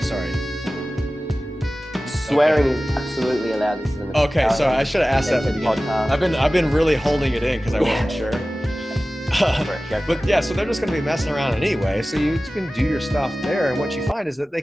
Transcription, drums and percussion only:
0.02 kick loud
0.02 closed hi-hat medium
0.34 kick medium
0.34 closed hi-hat medium
0.66 snare loud
0.66 closed hi-hat medium
0.98 kick loud
0.98 closed hi-hat medium
1.30 kick loud
1.30 closed hi-hat loud
1.61 kick loud
1.61 closed hi-hat medium
1.83 closed hi-hat medium
1.94 snare loud
1.94 closed hi-hat medium
2.14 kick medium
2.14 closed hi-hat soft
2.25 closed hi-hat medium
2.57 kick loud
2.57 closed hi-hat medium
2.88 kick medium
2.88 closed hi-hat medium
3.21 snare loud
3.21 closed hi-hat medium
3.54 closed hi-hat medium
3.85 kick loud
3.85 closed hi-hat medium
4.16 kick loud
4.16 closed hi-hat medium
4.37 kick medium
4.37 closed hi-hat medium
4.49 snare loud
4.49 closed hi-hat medium
4.70 closed hi-hat medium
4.80 closed hi-hat medium
5.12 kick loud
5.12 closed hi-hat medium
5.44 kick medium
5.44 closed hi-hat medium
5.77 snare loud
5.77 closed hi-hat loud
6.08 kick loud
6.08 closed hi-hat medium
6.40 kick loud
6.40 closed hi-hat medium
6.71 kick loud
6.71 closed hi-hat medium
6.93 closed hi-hat medium
7.04 snare loud
7.04 closed hi-hat medium
7.25 kick loud
7.25 closed hi-hat medium
7.36 closed hi-hat medium
7.68 kick loud
7.68 closed hi-hat medium
7.99 kick medium
7.99 closed hi-hat medium
8.20 closed hi-hat soft
8.32 snare loud
8.32 closed hi-hat medium
8.64 kick loud
8.64 closed hi-hat medium
8.96 kick loud
8.96 closed hi-hat medium
9.27 kick loud
9.27 closed hi-hat medium
9.48 kick loud
9.48 closed hi-hat medium
9.60 snare loud
9.60 closed hi-hat medium
9.91 open hi-hat soft
10.23 kick medium
10.23 closed hi-hat medium
10.54 kick medium
10.54 closed hi-hat medium
10.87 snare medium
10.87 closed hi-hat medium
11.19 kick medium
11.19 closed hi-hat medium
11.51 kick loud
11.51 closed hi-hat medium
11.82 kick medium
11.82 closed hi-hat medium
12.04 closed hi-hat soft
12.15 snare loud
12.15 closed hi-hat medium
12.36 kick medium
12.36 closed hi-hat soft
12.47 closed hi-hat medium
12.79 kick loud
12.79 closed hi-hat medium
13.10 kick medium
13.10 closed hi-hat medium
13.43 snare medium
13.43 closed hi-hat medium
13.76 closed hi-hat medium
14.07 kick loud
14.07 closed hi-hat medium

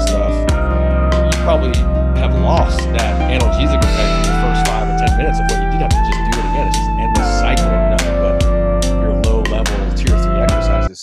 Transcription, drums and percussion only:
0.07 closed hi-hat medium
0.49 kick loud
0.49 closed hi-hat medium
1.12 cross-stick medium
1.32 clap loud
1.32 closed hi-hat medium
1.74 kick medium
1.74 closed hi-hat medium
2.57 kick medium
2.79 cross-stick medium
2.99 clap loud
2.99 closed hi-hat medium
3.40 kick medium
3.40 closed hi-hat medium
3.82 kick loud
3.82 closed hi-hat medium
3.82 crash loud
4.24 closed hi-hat medium
4.65 clap loud
4.65 closed hi-hat medium
5.07 kick medium
5.07 closed hi-hat medium
5.49 closed hi-hat medium
5.91 kick medium
5.91 closed hi-hat medium
6.12 cross-stick medium
6.32 clap loud
6.32 closed hi-hat medium
6.74 closed hi-hat medium
7.15 closed hi-hat medium
7.57 closed hi-hat medium
7.99 clap loud
7.99 closed hi-hat medium
8.41 kick medium
8.41 closed hi-hat medium
8.82 closed hi-hat medium
9.24 kick loud
9.24 closed hi-hat medium
9.45 cross-stick medium
9.66 clap loud
9.66 closed hi-hat medium
10.07 kick loud
10.07 closed hi-hat medium
10.49 kick loud
10.49 closed hi-hat medium

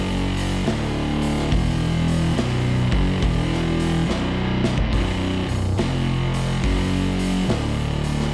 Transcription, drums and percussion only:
0.37 open hi-hat medium
0.67 snare loud
0.67 open hi-hat medium
1.22 open hi-hat medium
1.39 snare soft
1.52 kick loud
1.52 open hi-hat medium
2.08 open hi-hat medium
2.38 snare loud
2.38 open hi-hat medium
2.92 kick loud
2.92 open hi-hat medium
3.23 kick loud
3.23 open hi-hat medium
3.53 snare soft
3.80 open hi-hat medium
4.10 snare medium
4.64 snare medium
4.78 kick medium
4.93 kick loud
4.93 open hi-hat medium
5.49 open hi-hat medium
5.78 snare loud
5.78 open hi-hat medium
6.34 open hi-hat medium
6.64 kick loud
6.64 open hi-hat medium
7.19 open hi-hat medium
7.49 snare loud
7.49 open hi-hat medium
8.04 open hi-hat medium
8.20 snare soft

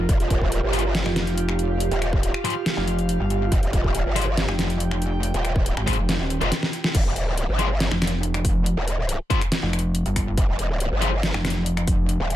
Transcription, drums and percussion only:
0.09 kick loud
0.09 closed hi-hat medium
0.20 closed hi-hat soft
0.30 kick loud
0.30 closed hi-hat medium
0.41 kick medium
0.52 closed hi-hat medium
0.73 open hi-hat medium
0.79 closed hi-hat medium
0.95 snare loud
0.95 closed hi-hat medium
1.06 finger snap medium
1.16 snare medium
1.16 closed hi-hat medium
1.27 closed hi-hat soft
1.38 closed hi-hat medium
1.49 finger snap medium
1.59 closed hi-hat soft
1.80 closed hi-hat medium
1.91 closed hi-hat soft
2.02 finger snap medium
2.02 closed hi-hat medium
2.13 kick loud
2.23 closed hi-hat medium
2.34 finger snap medium
2.45 finger snap medium
2.45 open hi-hat loud
2.50 closed hi-hat medium
2.66 snare loud
2.66 closed hi-hat medium
2.88 closed hi-hat medium
2.99 closed hi-hat soft
3.09 closed hi-hat medium
3.30 closed hi-hat soft
3.52 kick loud
3.52 closed hi-hat medium
3.63 closed hi-hat soft
3.73 kick loud
3.73 closed hi-hat medium
3.84 kick medium
3.95 closed hi-hat medium
4.16 open hi-hat loud
4.22 closed hi-hat medium
4.37 snare loud
4.37 closed hi-hat medium
4.49 finger snap medium
4.59 snare medium
4.59 closed hi-hat medium
4.70 closed hi-hat soft
4.80 closed hi-hat medium
4.91 finger snap medium
5.02 closed hi-hat medium
5.23 closed hi-hat medium
5.34 closed hi-hat soft
5.45 finger snap medium
5.45 closed hi-hat medium
5.56 kick loud
5.66 closed hi-hat medium
5.77 finger snap medium
5.87 finger snap medium
5.87 kick medium
5.87 open hi-hat loud
5.93 closed hi-hat medium
6.09 snare loud
6.09 closed hi-hat medium
6.30 closed hi-hat medium
6.41 closed hi-hat soft
6.52 snare medium
6.52 closed hi-hat medium
6.63 snare medium
6.73 closed hi-hat medium
6.84 snare medium
6.95 kick loud
6.95 closed hi-hat medium
6.95 crash loud
7.16 closed hi-hat medium
7.38 closed hi-hat medium
7.59 closed hi-hat medium
7.80 snare loud
7.80 closed hi-hat medium
7.91 finger snap medium
8.02 finger snap medium
8.02 snare medium
8.02 closed hi-hat medium
8.07 closed hi-hat medium
8.23 closed hi-hat medium
8.34 finger snap medium
8.34 closed hi-hat soft
8.45 kick loud
8.45 open hi-hat loud
8.66 closed hi-hat medium
8.88 closed hi-hat medium
9.09 closed hi-hat medium
9.30 kick loud
9.30 closed hi-hat medium
9.41 finger snap medium
9.41 closed hi-hat soft
9.52 snare loud
9.52 closed hi-hat medium
9.73 finger snap medium
9.73 closed hi-hat medium
9.79 closed hi-hat medium
9.95 closed hi-hat medium
10.06 closed hi-hat soft
10.16 finger snap soft
10.16 kick medium
10.16 open hi-hat medium
10.38 kick loud
10.38 closed hi-hat medium
10.59 closed hi-hat medium
10.80 closed hi-hat medium
11.02 closed hi-hat medium
11.23 snare loud
11.23 closed hi-hat medium
11.34 finger snap medium
11.45 finger snap medium
11.45 snare medium
11.45 closed hi-hat medium
11.50 closed hi-hat medium
11.66 closed hi-hat medium
11.77 finger snap medium
11.77 closed hi-hat soft
11.87 kick loud
11.87 open hi-hat medium
12.09 closed hi-hat medium
12.30 closed hi-hat medium

